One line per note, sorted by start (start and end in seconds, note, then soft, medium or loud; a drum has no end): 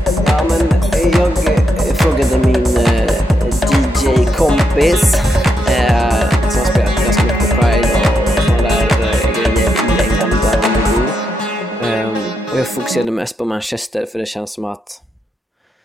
0.06 0.12 G#1 loud
0.06 0.14 F#3 medium
0.06 open hi-hat loud
0.06 percussion blips soft
0.17 0.23 G#1 medium
0.17 0.20 G#3 medium
0.17 closed hi-hat soft
0.28 kick loud
0.28 clap loud
0.28 closed hi-hat medium
0.39 0.45 C2 medium
0.39 0.47 F#3 medium
0.39 closed hi-hat soft
0.39 percussion blips medium
0.49 0.55 C2 loud
0.49 0.53 G#3 medium
0.49 open hi-hat loud
0.60 0.66 C2 medium
0.60 closed hi-hat soft
0.60 percussion blips soft
0.71 0.79 F#3 medium
0.71 kick loud
0.71 closed hi-hat medium
0.82 0.88 G#1 medium
0.82 0.85 G#3 medium
0.82 closed hi-hat soft
0.93 0.99 F#1 loud
0.93 open hi-hat loud
0.93 percussion blips medium
1.03 1.09 G#1 medium
1.03 1.11 F#3 medium
1.03 closed hi-hat soft
1.14 1.17 G#3 medium
1.14 kick loud
1.14 clap loud
1.14 closed hi-hat medium
1.14 percussion blips soft
1.25 1.31 A1 medium
1.25 closed hi-hat soft
1.36 1.42 A1 loud
1.36 1.44 F#3 medium
1.36 open hi-hat loud
1.46 1.53 A1 medium
1.46 1.50 G#3 medium
1.46 closed hi-hat soft
1.46 percussion blips medium
1.57 kick loud
1.57 closed hi-hat medium
1.68 1.74 G#1 medium
1.68 1.76 F#3 medium
1.68 closed hi-hat soft
1.68 percussion blips soft
1.79 1.85 G#1 loud
1.79 1.82 G#3 medium
1.79 open hi-hat loud
1.90 1.96 G#1 medium
1.90 closed hi-hat soft
2.00 2.08 F#3 medium
2.00 kick loud
2.00 clap loud
2.00 closed hi-hat medium
2.00 percussion blips medium
2.11 2.17 C2 medium
2.11 2.14 G#3 medium
2.11 closed hi-hat soft
2.22 2.28 C2 loud
2.22 open hi-hat loud
2.22 percussion blips soft
2.33 2.39 C2 medium
2.33 2.41 F#3 medium
2.33 closed hi-hat soft
2.44 2.47 G#3 medium
2.44 kick loud
2.44 closed hi-hat medium
2.54 2.60 C2 medium
2.54 closed hi-hat soft
2.54 percussion blips medium
2.65 2.71 C2 loud
2.65 2.73 F#3 medium
2.65 open hi-hat loud
2.76 2.82 C2 medium
2.76 2.79 G#3 medium
2.76 open hi-hat medium
2.76 percussion blips soft
2.87 kick loud
2.87 clap loud
2.87 closed hi-hat medium
2.98 3.04 G#1 medium
2.98 3.06 F#3 medium
2.98 closed hi-hat soft
3.08 3.14 G#1 medium
3.08 3.12 G#3 medium
3.08 open hi-hat loud
3.08 percussion blips medium
3.19 3.25 G#1 loud
3.19 closed hi-hat soft
3.30 3.38 F#3 medium
3.30 kick loud
3.30 closed hi-hat medium
3.30 percussion blips soft
3.41 3.47 A1 medium
3.41 3.44 G#3 medium
3.41 closed hi-hat soft
3.52 3.58 A1 loud
3.52 open hi-hat loud
3.62 3.68 A1 medium
3.62 3.68 G#3 loud
3.62 closed hi-hat soft
3.62 percussion blips medium
3.73 3.81 G#3 medium
3.73 kick loud
3.73 clap loud
3.73 closed hi-hat medium
3.84 3.90 C2 medium
3.84 closed hi-hat soft
3.84 percussion blips soft
3.95 4.01 C2 loud
3.95 4.03 G#4 medium
3.95 open hi-hat loud
4.05 4.12 C2 medium
4.05 4.13 D#4 medium
4.05 closed hi-hat soft
4.16 11.08 G#3 medium
4.16 4.20 G#3 medium
4.16 4.33 C4 loud
4.16 11.08 G#4 medium
4.16 kick loud
4.16 closed hi-hat medium
4.27 4.33 G#1 medium
4.27 closed hi-hat soft
4.27 percussion blips soft
4.38 4.44 F#1 medium
4.38 4.46 F#3 medium
4.38 open hi-hat loud
4.49 4.55 G#1 medium
4.49 4.71 G#3 loud
4.49 4.52 G#3 medium
4.49 closed hi-hat soft
4.59 kick loud
4.59 clap loud
4.59 closed hi-hat medium
4.59 percussion blips medium
4.70 4.76 A1 medium
4.70 4.78 F#3 medium
4.70 closed hi-hat soft
4.81 4.87 A1 loud
4.81 4.84 G#3 medium
4.81 open hi-hat loud
4.81 percussion blips soft
4.92 4.98 A1 medium
4.92 5.09 G#3 medium
4.92 closed hi-hat soft
5.03 5.11 F#3 medium
5.03 kick loud
5.03 closed hi-hat medium
5.13 5.19 G#1 medium
5.13 5.17 G#3 medium
5.13 closed hi-hat soft
5.13 percussion blips medium
5.24 5.30 G#1 loud
5.24 5.41 C4 medium
5.24 open hi-hat loud
5.35 5.41 G#1 medium
5.35 5.43 F#3 medium
5.35 closed hi-hat soft
5.35 percussion blips soft
5.46 5.49 G#3 medium
5.46 kick loud
5.46 clap loud
5.46 closed hi-hat medium
5.57 5.63 C2 medium
5.57 5.73 G#3 loud
5.57 closed hi-hat soft
5.67 5.73 C2 loud
5.67 5.75 F#3 medium
5.67 open hi-hat loud
5.67 percussion blips medium
5.78 5.84 C2 medium
5.78 5.81 G#3 medium
5.78 closed hi-hat soft
5.89 6.00 C#4 medium
5.89 kick loud
5.89 closed hi-hat medium
5.89 percussion blips soft
6.00 6.06 C2 medium
6.00 6.08 F#3 medium
6.00 closed hi-hat soft
6.11 6.17 C2 loud
6.11 6.14 G#3 medium
6.11 open hi-hat loud
6.21 6.27 C2 medium
6.21 open hi-hat medium
6.21 percussion blips medium
6.32 6.40 F#3 medium
6.32 kick loud
6.32 clap loud
6.32 closed hi-hat medium
6.43 6.49 G#1 medium
6.43 6.46 G#3 medium
6.43 6.54 G#3 medium
6.43 closed hi-hat soft
6.43 percussion blips soft
6.54 6.60 G#1 loud
6.54 open hi-hat loud
6.65 6.71 G#1 medium
6.65 6.72 F#3 medium
6.65 6.76 F#3 medium
6.65 closed hi-hat soft
6.75 6.79 G#3 medium
6.75 kick loud
6.75 closed hi-hat medium
6.75 percussion blips medium
6.86 6.92 G#1 medium
6.86 7.53 F#3 loud
6.86 closed hi-hat soft
6.97 7.03 G#1 loud
6.97 7.05 F#3 medium
6.97 open hi-hat loud
6.97 percussion blips soft
7.08 7.14 G#1 medium
7.08 7.11 G#3 medium
7.08 closed hi-hat soft
7.18 kick loud
7.18 clap loud
7.18 closed hi-hat medium
7.29 7.35 C2 medium
7.29 7.37 F#3 medium
7.29 closed hi-hat soft
7.29 percussion blips medium
7.40 7.46 C2 loud
7.40 7.43 G#3 medium
7.40 open hi-hat loud
7.51 7.57 C2 medium
7.51 closed hi-hat soft
7.51 percussion blips soft
7.62 7.70 F#3 medium
7.62 7.78 G#3 loud
7.62 kick loud
7.62 closed hi-hat medium
7.72 7.78 G#1 medium
7.72 7.76 G#3 medium
7.72 closed hi-hat soft
7.83 7.89 F#1 loud
7.83 open hi-hat loud
7.83 percussion blips medium
7.94 8.00 G#1 medium
7.94 8.02 F#3 medium
7.94 8.16 F#3 loud
7.94 closed hi-hat soft
8.05 8.08 G#3 medium
8.05 kick loud
8.05 clap loud
8.05 closed hi-hat medium
8.05 percussion blips soft
8.16 8.22 A1 medium
8.16 closed hi-hat soft
8.26 8.32 A1 loud
8.26 8.34 F#3 medium
8.26 open hi-hat loud
8.37 8.43 A1 medium
8.37 8.54 D#3 loud
8.37 8.40 G#3 medium
8.37 closed hi-hat soft
8.37 percussion blips medium
8.48 kick loud
8.48 closed hi-hat medium
8.59 8.65 G#1 medium
8.59 8.67 F#3 medium
8.59 closed hi-hat soft
8.59 percussion blips soft
8.70 8.76 G#1 loud
8.70 8.73 G#3 medium
8.70 8.86 G#3 medium
8.70 open hi-hat loud
8.80 8.86 G#1 medium
8.80 closed hi-hat soft
8.91 8.99 F#3 medium
8.91 kick loud
8.91 clap loud
8.91 closed hi-hat medium
8.91 percussion blips medium
9.02 9.08 C2 medium
9.02 9.19 F#3 loud
9.02 9.05 G#3 medium
9.02 closed hi-hat soft
9.13 9.19 C2 loud
9.13 open hi-hat loud
9.13 percussion blips soft
9.23 9.30 C2 loud
9.23 9.31 F#3 medium
9.23 closed hi-hat soft
9.34 9.37 G#3 medium
9.34 9.46 A3 medium
9.34 closed hi-hat medium
9.45 9.51 C2 medium
9.45 closed hi-hat soft
9.45 percussion blips medium
9.56 9.62 C2 loud
9.56 9.64 F#3 medium
9.56 open hi-hat loud
9.67 9.73 C2 medium
9.67 9.70 G#3 medium
9.67 open hi-hat medium
9.67 percussion blips soft
9.77 clap loud
9.77 closed hi-hat medium
9.88 9.94 G#1 medium
9.88 9.99 E3 medium
9.88 9.96 F#3 medium
9.88 closed hi-hat soft
9.99 10.05 G#1 loud
9.99 10.02 G#3 medium
9.99 open hi-hat loud
9.99 percussion blips medium
10.10 10.16 G#1 medium
10.10 10.21 D#3 medium
10.10 closed hi-hat soft
10.21 10.29 F#3 medium
10.21 closed hi-hat medium
10.21 percussion blips soft
10.31 10.37 G#1 medium
10.31 10.98 C#3 loud
10.31 10.35 G#3 medium
10.31 closed hi-hat soft
10.42 10.48 G#1 loud
10.42 open hi-hat loud
10.53 10.59 G#1 medium
10.53 10.61 F#3 medium
10.53 closed hi-hat soft
10.53 percussion blips medium
10.64 10.69 A3 loud
10.64 clap loud
10.64 closed hi-hat medium
10.75 10.81 G#1 medium
10.75 10.80 G#3 medium
10.75 closed hi-hat soft
10.75 percussion blips soft
10.85 10.91 G#1 loud
10.85 10.93 G#4 loud
10.85 open hi-hat loud
10.96 11.02 G#1 medium
10.96 10.99 D#4 loud
10.96 closed hi-hat soft
11.07 11.10 G#3 medium
11.07 11.24 C4 loud
11.07 13.05 D#4 medium
11.29 11.37 F#3 medium
11.39 11.43 G#3 medium
11.39 11.62 G#3 medium
11.61 11.69 F#3 medium
11.72 11.75 G#3 medium
11.82 11.99 G#3 medium
11.93 12.01 F#3 medium
12.04 12.07 G#3 medium
12.15 12.32 C4 medium
12.26 12.34 F#3 medium
12.36 12.40 G#3 medium
12.47 12.64 G#3 medium
12.58 12.66 F#3 medium
12.69 12.72 G#3 medium
12.80 12.91 C#4 medium
12.90 12.98 F#3 medium
13.01 13.04 G#3 medium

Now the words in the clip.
Ja men eh, jag eh, frågade min eh, DJ-kompis eh, som har spelat ganska mycket på Pride och, och sådana där grejer i England där hon nu bor. Ehm, och jag fokuserade mest på Manchester för det känns som att